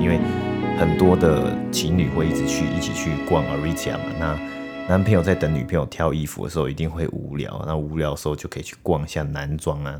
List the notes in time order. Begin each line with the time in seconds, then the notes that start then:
Already playing: B1 B2 F#3 A#3 D#4 G#4
0.00 F#3
0.18 F#2 G#3 F#4
0.40 D#4
0.62 B3 G#4
0.85 F#3
1.06 F#4
1.28 D#4
1.51 B3
1.74 F#3
1.97 C#2 G#3 C#4 E4 B4 E5
2.04 C#3
2.11 G#3
2.18 B3
2.25 E4
2.32 B4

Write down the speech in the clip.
因为 很多的情侣会一直去一起去逛 Aritzia 嘛。那男朋友在等女朋友挑衣服的时候，一定会无聊。那无聊的时候就可以去逛一下男装啊。